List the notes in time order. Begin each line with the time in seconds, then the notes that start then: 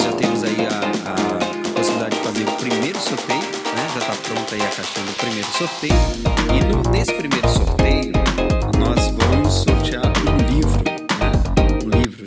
Already playing: F3 A#3 D#4 F4, riser
0.00 A#3 D#4 F4 A#4, snare, open hi-hat
0.11 E1, muted clean electric guitar stroke, closed hi-hat
0.23 F1 C3 D#3 G#3 D#4 F4 C5, kick, snare, closed hi-hat
0.35 muted clean electric guitar stroke, closed hi-hat
0.47 G#3 D#4 F4, muted clean electric guitar stroke, snare, closed hi-hat
0.58 F1 G#3 D#4 F4 C5, kick, closed hi-hat
0.70 muted clean electric guitar stroke, snare, closed hi-hat
0.82 F1 G#3 D#4 F4 C5, closed hi-hat
0.94 kick, snare, closed hi-hat
1.06 G#1, muted clean electric guitar stroke, closed hi-hat
1.17 G#1 G#3 D#4 F4, snare, closed hi-hat
1.29 muted clean electric guitar stroke, closed hi-hat
1.41 G#3 D#4 F4 C5, kick, snare, closed hi-hat
1.53 G#3 D#4 F4, muted clean electric guitar stroke, closed hi-hat
1.64 F1, muted clean electric guitar stroke, snare, closed hi-hat
1.76 G#3 D#4 F4 C5, closed hi-hat
1.88 F#1 G#3 D#4 F4 C5, snare, open hi-hat
2.00 muted clean electric guitar stroke, closed hi-hat
2.12 G1 D#3 G3 A#3 D#4 G4 A#4, kick, snare, closed hi-hat
2.23 muted clean electric guitar stroke, snare, closed hi-hat
2.35 A#3 D#4 G4, muted clean electric guitar stroke, snare, closed hi-hat
2.47 G1 A#3 D#4 G4 A#4, kick, snare, closed hi-hat
2.59 snare, closed hi-hat
2.71 F1 A#3 D#4 G4 A#4, snare, closed hi-hat
2.83 muted clean electric guitar stroke, kick, snare, closed hi-hat
2.95 A#1, muted clean electric guitar stroke, snare, closed hi-hat
3.06 G1 A#3 D#4 G4, kick, snare, closed hi-hat
3.18 muted clean electric guitar stroke, snare, closed hi-hat
3.30 A#3 D#4 G4 A#4, kick, snare, closed hi-hat
3.42 A#3 D#4 G4, muted clean electric guitar stroke, snare, closed hi-hat
3.54 muted clean electric guitar stroke, snare, closed hi-hat
3.65 G1 A#3 D#4 G4 A#4, snare, closed hi-hat
3.77 A#1 A#3 D#4 G4 A#4, snare, open hi-hat
3.89 B1, muted clean electric guitar stroke, snare, closed hi-hat
4.01 C2 E3 C4 E4 G4 C5, kick, snare, closed hi-hat
4.13 muted clean electric guitar stroke, snare, closed hi-hat
4.24 C4 E4 G4, muted clean electric guitar stroke, snare, closed hi-hat
4.36 C2 C4 E4 G4 C5, kick, snare, closed hi-hat
4.48 muted clean electric guitar stroke, snare, closed hi-hat
4.60 A#1 C4 E4 G4 C5, snare, closed hi-hat
4.72 kick, snare, closed hi-hat
4.84 C2, muted clean electric guitar stroke, snare, closed hi-hat
4.96 C2 C4 E4 A#4, snare, closed hi-hat
5.07 muted clean electric guitar stroke, snare, closed hi-hat
5.19 C4 E4 G4 C5, kick, snare, closed hi-hat
5.31 C4 E4 G4, muted clean electric guitar stroke, snare, closed hi-hat
5.43 A#1, muted clean electric guitar stroke, snare, closed hi-hat
5.54 C4 E4 G4 C5, snare, closed hi-hat
5.66 A1 C4 E4 G4 C5, open hi-hat
5.78 muted clean electric guitar stroke, closed hi-hat
5.90 A#1 A#3 D#4 F4 A#4 D#5, kick, closed hi-hat, crash, impact
6.02 closed hi-hat
6.14 muted clean electric guitar stroke, closed hi-hat
6.25 A#1 A#3 F4 A#4 D#5, kick, closed hi-hat
6.37 A#3 D#4 F4 A#4, muted clean electric guitar stroke, snare, clap, closed hi-hat
6.49 G#1 A#3 F4 A#4 D#5, closed hi-hat
6.61 A#3 D#4 F4 G4 A#4 D#5, kick, closed hi-hat
6.73 C2, muted clean electric guitar stroke, closed hi-hat
6.84 A#1, closed hi-hat
6.96 muted clean electric guitar stroke, closed hi-hat
7.08 A#3 F4 A#4 D#5, closed hi-hat
7.20 muted clean electric guitar stroke, closed hi-hat
7.32 muted clean electric guitar stroke, snare, clap, closed hi-hat
7.43 A#1 A#3 F4 A#4 D#5, closed hi-hat
7.55 D#1, kick, open hi-hat
7.67 E1, muted clean electric guitar stroke, closed hi-hat
7.79 F1 C4 D#4 F4 G#4 C5 D#5, kick, closed hi-hat
7.91 closed hi-hat
8.02 muted clean electric guitar stroke, closed hi-hat
8.14 F1 C4 D#4 F4 G4 G#4 C5 D#5, kick, closed hi-hat
8.26 muted clean electric guitar stroke, snare, clap, closed hi-hat
8.38 F1 D#4 G#4 C5 D#5, closed hi-hat
8.50 D#4 G#4 C5 D#5, kick, closed hi-hat
8.62 G#1, muted clean electric guitar stroke, closed hi-hat
8.73 G#1 C4 D#4 F4 G#4, kick, closed hi-hat
8.85 muted clean electric guitar stroke, closed hi-hat
8.97 D#4 G#4 C5 D#5, kick, closed hi-hat
9.09 muted clean electric guitar stroke, closed hi-hat
9.21 F1, muted clean electric guitar stroke, snare, clap, closed hi-hat
9.32 D#4 G#4 C5 D#5, closed hi-hat
9.44 F#1, muted clean electric guitar stroke, open hi-hat
9.56 muted clean electric guitar stroke, closed hi-hat
9.68 G1 A#3 D#4 G4 A#4 D#5, kick, closed hi-hat
9.80 closed hi-hat
9.91 muted clean electric guitar stroke, closed hi-hat
10.03 G1 D#4 G4 A#4 D#5, kick, closed hi-hat
10.15 A#3 D#4 G4 A#4, snare, clap, closed hi-hat
10.27 F1 D#4 G4 A#4 D#5, closed hi-hat
10.38 A#3 D#4 G4 A#4 D#5, kick, closed hi-hat
10.51 A#1, muted clean electric guitar stroke, closed hi-hat
10.62 G1, closed hi-hat
10.74 muted clean electric guitar stroke, closed hi-hat
10.86 D#4 G4 A#4 D#5, closed hi-hat
10.98 muted clean electric guitar stroke, closed hi-hat
11.09 muted clean electric guitar stroke, snare, clap, closed hi-hat
11.21 G1 D#4 G4 A#4 D#5, closed hi-hat
11.33 F1, muted clean electric guitar stroke, kick, open hi-hat
11.45 F#1, muted clean electric guitar stroke, closed hi-hat
11.57 G1 A#3 D#4 G4 A#4 C5 D#5, kick, closed hi-hat
11.69 closed hi-hat
11.81 muted clean electric guitar stroke, closed hi-hat
11.92 G1 A#3 D#4 G4 A#4 D#5, kick, closed hi-hat